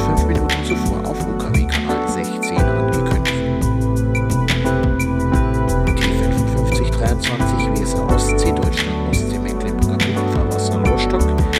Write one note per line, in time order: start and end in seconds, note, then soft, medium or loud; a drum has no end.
0.00 0.11 G1 medium
0.00 2.54 F#3 medium
0.00 2.54 A3 medium
0.00 1.89 B3 medium
0.00 2.54 B3 medium
0.00 1.89 D4 medium
0.00 1.89 F#4 medium
0.00 2.54 F#4 medium
0.00 1.90 A4 loud
0.17 0.81 D2 medium
0.17 cabasa medium
0.35 kick loud
0.35 low conga medium
0.35 cabasa soft
0.51 clap medium
0.51 cabasa soft
0.70 claves medium
0.85 1.55 G1 medium
0.85 kick medium
0.85 cabasa medium
1.05 cabasa soft
1.20 low conga medium
1.20 cabasa soft
1.40 cabasa soft
1.54 1.70 D2 medium
1.54 kick loud
1.54 high conga medium
1.54 cabasa medium
1.54 claves medium
1.73 clap medium
1.73 cabasa soft
1.89 2.54 B3 medium
1.89 2.54 D4 medium
1.89 2.54 F#4 medium
1.89 2.55 A4 medium
1.89 cabasa soft
2.08 high conga medium
2.24 cabasa medium
2.43 cabasa soft
2.43 claves medium
2.56 2.87 A1 medium
2.56 8.06 C3 medium
2.56 11.58 A3 medium
2.56 4.60 C4 medium
2.56 4.61 E4 medium
2.56 4.61 G4 medium
2.56 8.06 B4 medium
2.56 4.62 B4 loud
2.56 kick loud
2.56 cabasa soft
2.92 3.57 E1 medium
2.92 cabasa medium
3.11 kick loud
3.11 low conga medium
3.11 cabasa soft
3.27 clap medium
3.27 cabasa soft
3.27 claves medium
3.61 4.26 A1 medium
3.61 kick medium
3.61 cabasa medium
3.81 cabasa soft
3.96 cabasa soft
4.15 cabasa soft
4.15 claves medium
4.30 5.29 E1 medium
4.30 high conga medium
4.30 cabasa medium
4.50 clap medium
4.50 low conga medium
4.50 cabasa soft
4.64 5.30 C4 medium
4.64 5.30 E4 medium
4.64 5.31 G4 medium
4.64 5.31 B4 medium
4.64 cabasa soft
4.83 kick loud
4.83 high conga medium
4.99 cabasa medium
4.99 claves medium
5.20 cabasa soft
5.32 5.63 A1 medium
5.32 7.36 C4 medium
5.32 7.37 E4 medium
5.32 7.37 G4 medium
5.32 7.38 B4 loud
5.32 kick loud
5.32 cabasa soft
5.54 cabasa soft
5.68 6.33 E1 medium
5.68 cabasa medium
5.87 kick loud
5.87 low conga medium
5.87 cabasa soft
5.87 claves medium
6.03 clap medium
6.03 cabasa soft
6.23 cabasa soft
6.37 7.06 A1 medium
6.37 kick medium
6.37 cabasa medium
6.57 cabasa soft
6.72 low conga medium
6.72 cabasa soft
6.72 claves medium
6.92 cabasa soft
7.06 7.22 E1 medium
7.06 kick loud
7.06 high conga medium
7.06 cabasa medium
7.25 clap medium
7.25 cabasa soft
7.39 7.94 G1 medium
7.39 8.05 C4 medium
7.39 8.06 E4 medium
7.39 8.06 G4 medium
7.39 8.06 B4 medium
7.39 cabasa soft
7.59 high conga medium
7.59 claves medium
7.76 cabasa medium
7.94 8.07 E1 medium
7.94 cabasa soft
8.08 8.39 G1 medium
8.08 11.58 F#3 medium
8.08 10.12 B3 medium
8.08 11.58 B3 medium
8.08 10.13 D4 medium
8.08 10.13 F#4 medium
8.08 10.14 A4 loud
8.08 kick loud
8.08 cabasa soft
8.29 claves medium
8.44 9.09 D2 medium
8.44 cabasa medium
8.63 kick loud
8.63 low conga medium
8.63 cabasa soft
8.79 clap medium
8.79 cabasa soft
9.13 9.78 G1 medium
9.13 kick medium
9.13 cabasa medium
9.13 claves medium
9.33 cabasa soft
9.48 cabasa soft
9.68 cabasa soft
9.81 10.81 G2 medium
9.81 high conga medium
9.81 cabasa medium
10.00 clap medium
10.00 low conga medium
10.00 cabasa soft
10.00 claves medium
10.16 10.81 B3 medium
10.16 10.82 D4 medium
10.16 10.82 F#4 medium
10.16 10.82 A4 medium
10.16 cabasa soft
10.35 kick loud
10.35 high conga medium
10.52 cabasa medium
10.71 cabasa soft
10.84 11.15 G1 medium
10.84 11.58 B3 medium
10.84 11.58 D4 medium
10.84 11.58 F#4 medium
10.84 11.58 A4 loud
10.84 kick loud
10.84 cabasa soft
10.84 claves medium
11.19 11.58 D2 medium
11.19 cabasa medium
11.38 kick loud
11.38 low conga medium
11.38 cabasa soft
11.55 clap medium